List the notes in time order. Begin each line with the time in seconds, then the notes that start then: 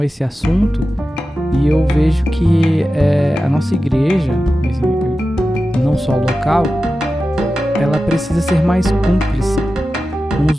0.43 G1, high bongo, claves
0.62 A#3 A#4, high bongo
0.82 high bongo
0.98 D2 D4 D5
1.17 high bongo, claves
1.36 F3 F4, high bongo
1.52 C2, high bongo, low bongo
1.71 C4 C5, high bongo, claves
1.90 F3 F4, high bongo
2.09 high bongo
2.26 A#3 A#4, high bongo, claves
2.45 G2 F3 F4
2.63 high bongo, claves
2.82 C4 C5, high bongo
3.00 G2, high bongo, low bongo
3.18 F4 F5, high bongo
3.36 high bongo, claves
3.55 A#3 A#4, high bongo
3.74 high bongo
3.92 D2 D4 D5
4.10 high bongo, claves
4.29 F3 F4, high bongo
4.46 D2, high bongo, low bongo
4.64 C4 C5, high bongo, claves
4.82 F#3 F#4, high bongo
5.01 high bongo
5.19 A3 A4, claves
5.37 A1 F#3 F#4, high bongo
5.55 low bongo, claves
5.74 C4 C5, low bongo
5.93 G1 D5
6.10 G4 G5, low bongo
6.28 high bongo, high timbale, claves
6.32 F5
6.47 G3 G4, high bongo
6.65 F5, high bongo, high timbale, low timbale
6.83 D2 A#3 A#4, high timbale
7.01 D4 D5, high bongo, high timbale, claves
7.20 G4 C5 G5, high bongo
7.38 A#1 D5, high bongo, low bongo, high timbale, low timbale
7.50 C5
7.56 C#4 C#5, high bongo, high timbale, claves
7.75 G#3 G#4, high bongo
7.94 high bongo, high timbale
8.11 C#4 C#5, high bongo, high timbale, low timbale, claves
8.30 D#2 C#4 C#5
8.48 high bongo, high timbale, claves
8.67 A#3 A#4, high bongo
8.85 G#1 G3 G4, high bongo, low bongo, high timbale, low timbale
9.03 D#4 D#5, high bongo, high timbale
9.21 high bongo, high timbale, claves
9.39 G3 G4, high bongo
9.58 high bongo, high timbale, low timbale
9.75 D#2 C4 C5, high timbale
9.94 D#4 D#5, high bongo, high timbale, claves
10.13 G4 G5, high bongo
10.31 C2, high bongo, low bongo, high timbale, low timbale
10.49 A#3, high bongo, high timbale, claves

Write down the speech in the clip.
a esse assunto. E eu vejo que é, a nossa igreja, e assim, não só local, ela precisa ser mais cúmplice uns